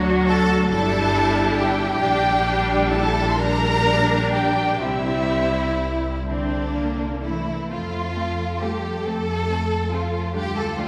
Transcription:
Already playing: D2 F#3 D4 F#4
0.27 A4 A5
0.70 G1 G3 D4 E4 A4 A5
1.57 G4 G5
2.01 A#1 G3 D4
2.44 D4
2.90 E4 A4 A5
3.30 C6
3.38 G3 D4 A#4 A#5
4.33 G4 G5
4.81 C2 G3 C4 E4 E5
6.27 D3 C4 D4
6.75 A#3
7.22 E3 A3 E4
7.70 F2 F3 A3 C4 F4 A4
8.15 A3 C4
8.61 G3 A3 C4 G4
9.05 F2 A3 C4 A4
9.50 A3 C4
9.92 F3 A3 C4 F4
10.34 D2 G3 A3 D4 F4 G4
10.56 A3 A4
10.77 F3 A3 D4 F4

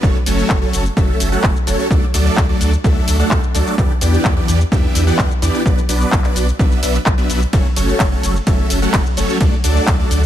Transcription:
0.03 F#1 F#3 A3 C#4 A4 C#5, kick, shaker
0.26 F#1 F#3 A3 C#4 A4 C#5, open hi-hat, shaker
0.39 shaker
0.50 F#1, kick, clap, shaker
0.62 F#3 A3 C#4 A4 C#5
0.73 F#1, open hi-hat, shaker
0.86 shaker
0.97 F#1 F#3 A3 C#4 A4 E5, kick, shaker
1.20 F#1, open hi-hat, shaker
1.32 F#3 A3 C#4 A4 F#5, shaker
1.44 F#1, kick, clap, shaker
1.56 shaker
1.67 F#1 F#3 A3 C#4 A4 C#5, open hi-hat, shaker
1.80 shaker
1.91 D2 F#3 A3 D4 A4 D5, kick, shaker
2.14 D2 F#3 A3 D4 A4 D5, open hi-hat, shaker
2.26 shaker
2.37 D2, kick, clap, shaker
2.49 F#3 A3 D4 A4 D5
2.61 D2, open hi-hat, shaker
2.73 shaker
2.84 D2 F#3 A3 D4 A4 E5, kick, shaker
3.08 D2, open hi-hat, shaker
3.19 F#3 A3 D4 A4 F#5, shaker
3.31 D2, kick, clap, shaker
3.43 shaker
3.55 D2 F#3 A3 D4 A4 D5, open hi-hat, shaker
3.67 shaker
3.78 E2 E3 B3 D4 G4 D5, kick, shaker
4.01 E2 E3 B3 D4 G4 D5, open hi-hat, shaker
4.14 shaker
4.25 E2, kick, clap, shaker
4.37 E3 B3 D4 G4 D5
4.48 E2, open hi-hat, shaker
4.61 shaker
4.72 E2 E3 B3 D4 G4 E5, kick, shaker
4.95 E2, open hi-hat, shaker
5.07 E3 B3 D4 G4 F#5, shaker
5.19 E2, kick, clap, shaker
5.31 shaker
5.42 E2 E3 B3 D4 G4 D5, open hi-hat, shaker
5.55 shaker
5.66 B1 F#3 B3 D4 B4 D5, kick, shaker
5.78 shaker
5.89 B1 F#3 B3 D4 B4 D5, open hi-hat, shaker
6.01 shaker
6.12 B1, kick, clap, shaker
6.24 F#3 B3 D4 B4 D5, clap, shaker
6.36 B1, open hi-hat, shaker
6.48 shaker
6.59 B1 F#3 B3 D4 B4 E5, kick, shaker
6.72 shaker
6.83 B1 F#3 B3 D4 B4 E5, open hi-hat, shaker
6.95 shaker
7.06 B1, kick, clap, shaker
7.18 F#3 B3 D4 B4 E5, shaker
7.30 B1, open hi-hat, shaker
7.42 shaker
7.53 F#1 F#3 A3 C#4 A4 C#5, kick, ride, shaker
7.76 F#1 F#3 A3 C#4 A4 C#5, open hi-hat, shaker
7.89 shaker
8.00 F#1, kick, clap, ride, shaker
8.12 F#3 A3 C#4 A4 C#5
8.23 F#1, open hi-hat, shaker
8.36 shaker
8.47 F#1 F#3 A3 C#4 A4 E5, kick, ride, shaker
8.70 F#1, open hi-hat, shaker
8.82 F#3 A3 C#4 A4 F#5, shaker
8.94 F#1, kick, clap, ride, shaker
9.06 shaker
9.17 F#1 F#3 A3 C#4 A4 C#5, open hi-hat, shaker
9.29 shaker
9.41 D2 F#3 A3 D4 A4 D5, kick, ride, shaker
9.64 D2 F#3 A3 D4 A4 D5, open hi-hat, shaker
9.76 shaker
9.87 D2, kick, clap, ride, shaker
9.99 F#3 A3 D4 A4 D5
10.11 D2, open hi-hat, shaker

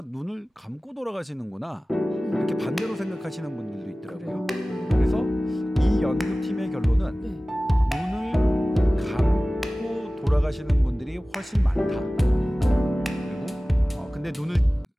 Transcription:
1.90 E3 G3 A3 D4 F#4
2.32 E3 G3 A3 D4 F#4
2.78 finger snap
4.27 F#3 D4
4.49 B3 G4, finger snap
4.70 A4
4.90 D#3 F#3 A3 B3 F#4, kick
5.75 D#3 F#3 A3 B3 F#4, kick
6.21 finger snap
6.84 kick
7.48 A5
7.70 kick
7.91 F#5, finger snap
8.32 D#3 F#3 A3 B3 F#4 D#5, kick
8.75 E3 G3 A3 D4 F#4, kick
9.18 E3 G3 A3 D4 A4, kick
9.63 finger snap
10.27 kick
10.70 kick
11.34 finger snap
11.55 kick
11.75 E3 G3 A3 D4 G4
12.18 D3 F#3 A3 B3 F#4, kick, closed hi-hat
12.61 D3 F#3 A3 B3 C4, kick, closed hi-hat
12.71 D4
13.06 finger snap, closed hi-hat
13.48 closed hi-hat
13.70 kick
13.90 closed hi-hat
14.35 closed hi-hat
14.55 kick

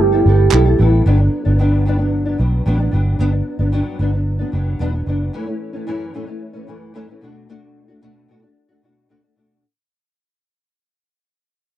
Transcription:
Already playing: G1 A3 B3 E4 A4 B4
0.01 G4
0.12 B3 E4 A4
0.26 G1 G3 B3 E4 A4
0.51 B1 G3 B3 E4 A4, clap
0.65 B3 E4 A4
0.79 A1 G3 B3 E4 A4
1.06 G1 G2 F#3 B3 D4
1.20 F#3 B3 D4
1.45 G1 F#3 B3 D4
1.59 G2 F#3 B3 D4
1.85 G2 F#3 B3 D4
1.98 F#3 B3 D4
2.26 F#3 B3 D4
2.38 B1 G2 F#3 B3 D4
2.66 A1 G2 F#3 B3 D4
2.79 F#3 B3 D4
2.91 G1 G2 F#3 B3 D4
3.19 G1 G2 F#3 B3 D4
3.32 F#3 B3 D4
3.59 G1 F#3 B3 D4
3.72 G2 F#3 B3 D4
3.99 G1 G2 F#3 B3 D4
4.14 F#3 B3
4.39 F#3 B3 D4
4.52 F#1 G2 F#3 B3 D4
4.79 E1 G2 F#3 B3 D4
4.93 F#3 B3 D4
5.06 F#1 G2 F#3 B3 D4
5.33 F#2 E3 A3 C#4
5.47 E3 A3 C#4
5.73 E3 A3 C#4
5.87 F#2 E3 A3 C#4
6.14 F#2 E3 A3 C#4
6.27 E3 A3 C#4
6.53 E3 A3 C#4
6.67 F#2 E3 A3 C#4
6.94 F#2 E3 A3 C#4
7.08 E3 A3 C#4
7.21 B2 A3 D4 F#4
7.49 B2 A3 D4 F#4
7.88 A3 D4 F#4
8.02 B2 A3 D4 F#4
8.28 B2 A3 D4 F#4
8.42 A3 D4 F#4
8.69 A3 D4 F#4
8.82 B2 A3 D4 F#4
9.09 B2 A3 D4 F#4
9.22 A3 F#4
9.36 B2 A3 D4 F#4

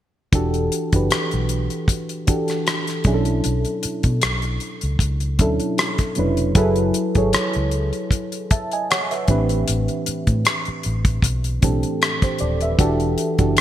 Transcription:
0.32 E1 E3 D4 F#4 G4 A4, kick, closed hi-hat
0.54 closed hi-hat
0.72 closed hi-hat
0.93 F#1 E3 D4 F#4 G4 B4, kick, closed hi-hat
1.11 muted fingered electric bass stroke, cross-stick, closed hi-hat
1.31 B1, closed hi-hat
1.49 closed hi-hat
1.70 closed hi-hat
1.88 kick, closed hi-hat
2.09 closed hi-hat
2.26 E3 D4 F#4 G4 A4, kick, closed hi-hat
2.48 cross-stick, closed hi-hat
2.67 cross-stick, closed hi-hat
2.87 cross-stick, closed hi-hat
3.04 B1 B2 F#3 C#4 D4 E4 G#4, kick, closed hi-hat
3.14 A4
3.25 closed hi-hat
3.44 B1, closed hi-hat
3.65 closed hi-hat
3.83 muted fingered electric bass stroke, closed hi-hat
4.03 B2, kick, closed hi-hat
4.22 B1, cross-stick, closed hi-hat
4.42 closed hi-hat
4.60 closed hi-hat
4.81 C#2, closed hi-hat
4.99 C#2, kick, closed hi-hat
5.20 closed hi-hat
5.38 D2 B2 F#3 C#4 D4 E4 A4, kick, closed hi-hat
5.60 closed hi-hat
5.78 cross-stick, closed hi-hat
5.98 kick, cross-stick, closed hi-hat
6.15 F1 B2 F#3 C#4 D4 E4, closed hi-hat
6.19 B4
6.37 closed hi-hat
6.55 F#1 F#3 E4 G#4 A4 B4, kick, closed hi-hat
6.76 closed hi-hat
6.94 closed hi-hat
7.15 G#1 F#3 E4 G#4 A4 C#5, kick, closed hi-hat
7.33 cross-stick, closed hi-hat
7.53 C#2, closed hi-hat
7.71 closed hi-hat
7.93 closed hi-hat
8.11 kick, closed hi-hat
8.32 closed hi-hat
8.51 E5 A5, kick, closed hi-hat
8.72 D#5 G#5, closed hi-hat
8.90 C#5 F#5, cross-stick, closed hi-hat
9.11 B4 E5, cross-stick, closed hi-hat
9.28 A1 A2 E3 C4 D4 G4 B4, kick, closed hi-hat
9.49 closed hi-hat
9.68 A1, closed hi-hat
9.88 closed hi-hat
10.06 muted fingered electric bass stroke, closed hi-hat
10.27 A2, kick, closed hi-hat
10.45 cross-stick, closed hi-hat
10.65 muted fingered electric bass stroke, closed hi-hat
10.83 A1, closed hi-hat
11.05 kick, closed hi-hat
11.22 B1, kick, closed hi-hat
11.44 closed hi-hat
11.61 B1 A2 E3 C4 D4 G4 A4, kick, closed hi-hat
11.83 closed hi-hat
12.02 cross-stick, closed hi-hat
12.22 G4 C5, kick, cross-stick, closed hi-hat
12.39 D#1 A4 D5, closed hi-hat
12.61 B4 E5, closed hi-hat
12.78 E1 E3 D4 F#4 G4 A4, kick, closed hi-hat
13.00 closed hi-hat
13.18 closed hi-hat
13.38 F#1 E3 D4 F#4 G4 A4, kick, closed hi-hat
13.57 closed hi-hat

